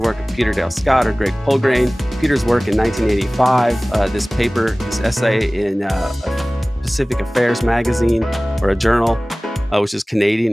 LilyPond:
<<
  \new Staff \with { instrumentName = "Analog synth lead" } { \time 4/4 \key cis \minor \tempo 4 = 123 r1 | r1 | r1 | b'8 r16 cis''8. r4 cis''16 r4 r16 |
b'8 r16 e''8. r4 cis''16 r4 r16 | }
  \new Staff \with { instrumentName = "Grand piano" } { \time 4/4 \key cis \minor <a e' gis' dis''>16 r8 <a e' gis' cis''>8 r8 <a e' gis' dis''>16 r8 <a e' gis' cis''>16 r8 <a e' gis' cis''>16 r8 | <a dis' fis' b'>16 r8 <a dis' fis' b'>8 r8 <a dis' fis' b'>16 r8 <a dis' fis' b'>16 r8 <a dis' fis' gis'>16 r8 | <a dis' fis' b'>16 r8 <a dis' fis' b'>8 r8 <a dis' fis' b'>16 r8 <a dis' fis' b'>16 r4 r16 | <gis b cis' e' b'>16 r8 <gis b cis' e' b'>8. r4 <gis b cis' e' b'>16 r8 <gis b cis' e' fis'>16 r8 |
<gis b cis' e' b'>16 r8 <gis b cis' e' b'>8. r4 <gis b cis' e' b'>16 r8 <gis b cis' e' b'>16 r8 | }
  \new Staff \with { instrumentName = "Analog synth bass" } { \clef bass \time 4/4 \key cis \minor a,,8. e,8. e,8 a,,8 a,4 a,,8 | b,,8. fis,8. fis,8 b,,8 b,4 b,,8 | b,,8. fis,8. fis,8 b,,8 b,8 r4 | cis,8. cis,4 cis,8 r4. r16 |
cis,8. cis,4 cis,8 r4. r16 | }
  \new DrumStaff \with { instrumentName = "Drums" } \drummode { \time 4/4 <hh bd sn>8 <hh sn>16 bd16 <hh sn>8 <hh bd sn>8 <hh sn>8 <hh bd sn>8 <hh sn>8 <hho sn>16 sn16 | <hh bd sn>16 sn16 <hh sn>16 <bd sn>16 <hh sn>16 sn16 <hh bd sn>16 sn16 <hh sn>16 sn16 <hh bd sn>16 sn16 <hh sn>16 sn16 <hho sn>16 sn16 | <hh bd sn>16 sn16 <hh sn>16 <bd sn>16 <hh sn>16 sn16 <hh bd sn>16 sn16 <hh sn>16 sn16 hh8 <bd sn>4 | <cymc hh bd>8 hh8 <hc hh sn>8 <hh bd>8 <hh bd>8 <hh bd>8 <hc hh sn>8 <hh bd>8 |
hh8 hh8 <hc hh sn>8 <hh bd>8 <hh bd>8 <hh bd>8 <hc hh sn>8 <hh bd>8 | }
>>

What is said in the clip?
work of Peter Dale Scott or Greg Poulgrain, Peter's work in 1985, uh, this paper, this essay in uh, Pacific Affairs magazine or a journal, uh, which is Canadian.